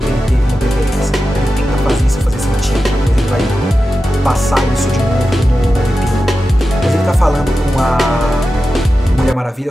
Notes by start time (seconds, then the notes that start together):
Already playing: D1 D3 F#3 D4 E4 F#4 A4 C#5 E5
0.07 closed hi-hat
0.28 G1 C#3 A3 B3 C#4 G4 A4 B4 F#5, kick, closed hi-hat
0.49 closed hi-hat
0.61 G1 C#4 G4 A4 B4 G5, closed hi-hat
0.71 closed hi-hat
0.82 closed hi-hat
0.87 closed hi-hat
0.92 G1 C#4 G4 A4 B4 E5, open hi-hat
1.14 snare, closed hi-hat
1.35 G1 C#4 G4 A4 B4 A5, closed hi-hat
1.47 closed hi-hat
1.57 closed hi-hat
1.68 G1 C#4 G4 A4 B4 F#5
1.78 closed hi-hat
1.89 snare
1.99 G1 C#4 G4 A4 B4 F#5, kick, closed hi-hat
2.21 kick, closed hi-hat
2.32 G1 C#4 G4 A4 B4 G5, closed hi-hat
2.42 closed hi-hat
2.54 closed hi-hat
2.59 closed hi-hat
2.64 G1 C#4 G4 A4 B4 E5, open hi-hat
2.75 snare
2.85 snare, closed hi-hat
3.07 G1 C#4 G4 A4 E5, kick, closed hi-hat
3.18 snare, closed hi-hat
3.28 closed hi-hat
3.39 G1 C#4 G4 A4 B4 E5, snare
3.49 G1 C#4 G4 A4 B4 G5, closed hi-hat
3.61 G2 C#4 G4 A4 B4 G5
3.71 F#1 E3 F#3 A3 C#4 F#4 G#4 A4 E5, kick, closed hi-hat
3.92 closed hi-hat
4.04 F#1 C#4 F#4 G#4 A4 F#5, closed hi-hat
4.14 closed hi-hat
4.25 closed hi-hat
4.30 closed hi-hat
4.35 F#1 C#4 F#4 G#4 A4 C#5, open hi-hat
4.57 snare, closed hi-hat
4.68 C#5
4.78 F#1 C#4 F#4 G#4 A4 G#5, closed hi-hat
4.89 closed hi-hat
4.99 E5, closed hi-hat
5.11 F#1 C#4 F#4 G#4 A4 E5
5.21 closed hi-hat
5.32 snare
5.42 F#1 C#4 F#4 G#4 A4 E5, kick, closed hi-hat
5.64 kick, closed hi-hat
5.75 F#1 C#4 F#4 G#4 A4 F#5, closed hi-hat
5.85 closed hi-hat
5.97 G#5, closed hi-hat
6.02 closed hi-hat
6.07 F#1 C#4 F#4 G#4 A4 C#5, open hi-hat
6.28 snare, closed hi-hat
6.49 F#1 C#4 F#4 G#4 A4 G#5, kick, closed hi-hat
6.61 snare, closed hi-hat
6.71 E5, closed hi-hat
6.82 F#2 C#4 F#4 G#4 A4 E5, snare
6.92 closed hi-hat
7.14 E1 D3 F#3 D4 E4 F#4 A4 B4 F#5, kick, closed hi-hat
7.35 closed hi-hat
7.47 E1 D4 F#4 A4 B4 F#5, closed hi-hat
7.57 closed hi-hat
7.68 closed hi-hat
7.73 closed hi-hat
7.78 E1 D4 F#4 A4 B4 D5 E5, open hi-hat
8.00 snare, closed hi-hat
8.11 D5
8.21 E1 D4 F#4 A4 B4 G#5, closed hi-hat
8.32 closed hi-hat
8.42 F#5, closed hi-hat
8.54 E1 D4 F#4 A4 B4 E5
8.64 closed hi-hat
8.75 snare
8.85 E1 F#4, kick, closed hi-hat
9.07 kick, closed hi-hat
9.18 E1 D4 F#4 A4 B4 F#5, closed hi-hat
9.28 closed hi-hat